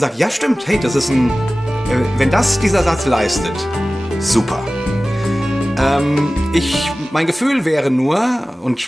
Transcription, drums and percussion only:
0.72 high bongo medium
0.72 long guiro medium
0.72 maracas medium
0.93 maracas soft
1.10 high bongo soft
1.10 short guiro medium
1.10 maracas medium
1.28 high bongo soft
1.28 short guiro medium
1.28 maracas soft
1.47 high bongo medium
1.47 long guiro medium
1.47 maracas medium
1.67 high bongo soft
1.67 maracas soft
1.84 high bongo soft
1.84 low bongo medium
1.84 short guiro medium
1.84 maracas medium
2.04 high bongo soft
2.04 short guiro medium
2.04 maracas soft
2.22 high bongo medium
2.22 long guiro medium
2.22 maracas medium
2.42 maracas soft
2.60 high bongo soft
2.60 short guiro medium
2.60 maracas medium
2.79 high bongo soft
2.79 short guiro medium
2.79 maracas soft
2.98 high bongo medium
2.98 long guiro medium
2.98 maracas medium
3.17 high bongo soft
3.17 maracas soft
3.35 high bongo soft
3.35 low bongo medium
3.35 short guiro medium
3.35 maracas medium
3.54 high bongo soft
3.54 short guiro medium
3.54 maracas soft
3.72 high bongo medium
3.72 long guiro medium
3.72 maracas medium
3.93 maracas soft
4.11 high bongo medium
4.11 short guiro medium
4.11 maracas medium
4.29 high bongo soft
4.29 short guiro medium
4.29 maracas soft
4.48 high bongo medium
4.48 long guiro medium
4.48 maracas medium
4.67 high bongo soft
4.67 maracas soft
4.85 high bongo soft
4.85 low bongo medium
4.85 short guiro medium
4.85 maracas medium
5.05 high bongo soft
5.05 short guiro medium
5.05 maracas soft
5.23 high bongo medium
5.23 long guiro medium
5.23 maracas medium
5.43 maracas soft
5.61 high bongo medium
5.61 short guiro medium
5.61 maracas medium
5.79 high bongo soft
5.79 short guiro medium
5.79 maracas soft
5.98 high bongo medium
5.98 long guiro medium
5.98 maracas medium
6.17 high bongo loud
6.17 maracas soft
6.36 low bongo medium
6.36 short guiro medium
6.36 maracas medium
6.54 low bongo medium
6.54 short guiro medium
6.54 maracas soft
6.73 low bongo medium
6.73 long guiro medium
6.73 maracas medium

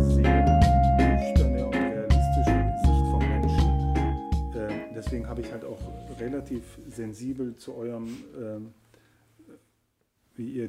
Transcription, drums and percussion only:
0.10 closed hi-hat medium
0.24 closed hi-hat medium
0.24 high bongo medium
0.47 high bongo medium
0.61 kick loud
0.61 cross-stick medium
0.61 closed hi-hat loud
0.83 closed hi-hat soft
0.99 closed hi-hat medium
0.99 high bongo medium
0.99 low bongo medium
1.36 kick loud
1.36 closed hi-hat medium
1.58 closed hi-hat soft
1.73 closed hi-hat medium
2.10 kick loud
2.10 cross-stick medium
2.10 closed hi-hat medium
2.33 closed hi-hat medium
2.47 closed hi-hat medium
2.47 high bongo medium
2.47 low bongo medium
2.84 kick loud
2.84 closed hi-hat medium
3.06 closed hi-hat medium
3.21 closed hi-hat medium
3.21 high bongo medium
3.43 closed hi-hat soft
3.43 high bongo medium
3.58 kick loud
3.58 cross-stick loud
3.58 closed hi-hat medium
3.79 closed hi-hat soft
3.95 closed hi-hat medium
3.95 high bongo medium
3.95 low bongo medium
4.17 closed hi-hat soft
4.32 kick loud
4.32 closed hi-hat loud
4.54 closed hi-hat soft
4.69 closed hi-hat medium
5.06 kick loud
5.06 cross-stick medium
5.06 closed hi-hat medium
5.29 closed hi-hat medium
5.43 closed hi-hat medium
5.43 high bongo medium
5.43 low bongo medium
5.66 closed hi-hat soft
5.81 kick loud
5.81 closed hi-hat medium
6.03 closed hi-hat soft
6.17 closed hi-hat medium
6.17 high bongo medium
6.40 high bongo medium
6.54 kick loud
6.54 cross-stick loud
6.54 closed hi-hat medium
6.76 closed hi-hat soft
6.92 closed hi-hat medium
6.92 high bongo medium
6.92 low bongo medium
7.29 kick loud
7.29 closed hi-hat loud
7.51 closed hi-hat soft
7.51 high bongo medium
7.66 closed hi-hat medium
8.03 kick medium
8.03 snare soft
8.16 snare medium
8.28 snare medium
8.40 snare medium
8.40 high bongo medium
8.40 low bongo medium
8.53 snare medium
8.65 snare medium

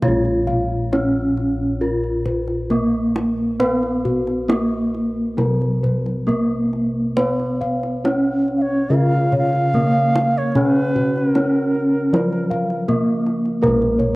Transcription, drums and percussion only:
0.02 kendang high medium
0.02 kendang low medium
0.25 kendang slap soft
0.47 kendang low medium
0.93 kendang slap soft
0.93 kendang high medium
1.37 kendang slap soft
1.81 kendang slap soft
2.04 kendang slap soft
2.26 kendang low medium
2.48 kendang slap soft
2.70 kendang low soft
3.16 kendang slap soft
3.16 kendang high medium
3.60 kendang low medium
3.83 kendang slap soft
4.05 kendang low medium
4.27 kendang slap soft
4.50 kendang slap soft
4.50 kendang high medium
4.95 kendang slap soft
5.38 kendang slap soft
5.38 kendang high soft
5.61 kendang slap soft
5.84 kendang low medium
6.06 kendang slap soft
6.28 kendang low medium
6.73 kendang slap soft
7.17 kendang high soft
7.17 kendang low medium
7.40 kendang slap soft
7.62 kendang low medium
7.83 kendang slap soft
8.05 kendang slap soft
8.05 kendang high medium
8.48 kendang slap soft
8.91 kendang slap soft
9.12 kendang slap soft
9.32 kendang low medium
9.53 kendang slap soft
9.74 kendang low medium
10.15 kendang slap soft
10.15 kendang high medium
10.55 kendang low medium
10.76 kendang slap soft
10.96 kendang low medium
11.16 kendang slap soft
11.35 kendang slap soft
11.35 kendang high medium
11.75 kendang slap soft
12.14 kendang slap soft
12.14 kendang high medium
12.33 kendang slap soft
12.51 kendang slap soft
12.51 kendang low medium
12.70 kendang slap soft
12.89 kendang low medium
13.26 kendang slap soft
13.45 kendang slap soft
13.63 kendang low medium
13.82 kendang slap soft
14.00 kendang slap soft
14.00 kendang low soft

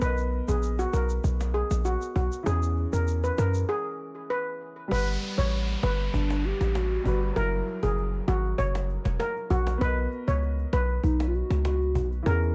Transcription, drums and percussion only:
0.01 cajon bass loud
0.01 shaker medium
0.18 cajon slap soft
0.18 shaker medium
0.32 cajon slap soft
0.48 cajon bass medium
0.48 shaker medium
0.63 cajon slap soft
0.63 shaker medium
0.79 cajon slap soft
0.79 shaker medium
0.93 cajon slap medium
0.93 shaker medium
1.09 cajon slap soft
1.09 shaker medium
1.24 cajon bass medium
1.24 shaker medium
1.40 cajon slap medium
1.40 shaker soft
1.55 cajon slap soft
1.71 cajon slap medium
1.71 shaker medium
1.85 cajon slap soft
1.85 shaker medium
2.01 cajon slap soft
2.01 shaker medium
2.16 cajon bass loud
2.32 cajon slap soft
2.32 shaker medium
2.46 cajon bass loud
2.46 shaker medium
2.63 cajon slap soft
2.63 shaker medium
2.77 cajon slap soft
2.93 cajon bass medium
2.93 shaker medium
3.08 cajon slap soft
3.08 shaker medium
3.24 cajon slap soft
3.24 shaker medium
3.38 cajon slap medium
3.38 shaker medium
3.54 cajon slap soft
3.54 shaker medium
4.91 cajon bass loud
5.08 cajon slap soft
5.22 cajon slap soft
5.38 cajon bass medium
5.53 cajon slap soft
5.69 cajon slap soft
5.83 cajon slap loud
5.99 cajon slap soft
6.14 cajon bass loud
6.30 cajon slap loud
6.45 cajon slap soft
6.61 cajon slap medium
6.75 cajon slap loud
6.91 cajon slap soft
7.05 cajon bass loud
7.22 cajon slap soft
7.36 cajon bass loud
7.53 cajon slap soft
7.67 cajon slap soft
7.83 cajon bass medium
7.98 cajon slap soft
8.14 cajon slap soft
8.28 cajon slap loud
8.44 cajon slap soft
8.59 cajon bass medium
8.75 cajon slap loud
8.89 cajon slap soft
9.05 cajon bass loud
9.05 cajon slap medium
9.20 cajon slap loud
9.36 cajon slap soft
9.50 cajon bass loud
9.67 cajon slap loud
9.81 cajon bass loud
9.97 cajon slap soft
10.12 cajon slap soft
10.28 cajon bass medium
10.42 cajon slap soft
10.59 cajon slap soft
10.73 cajon slap medium
10.89 cajon slap soft
11.03 cajon bass medium
11.20 cajon slap loud
11.34 cajon slap soft
11.51 cajon slap medium
11.65 cajon slap loud
11.81 cajon slap soft
11.95 cajon bass loud
12.12 cajon slap soft
12.26 cajon bass loud
12.42 cajon slap soft

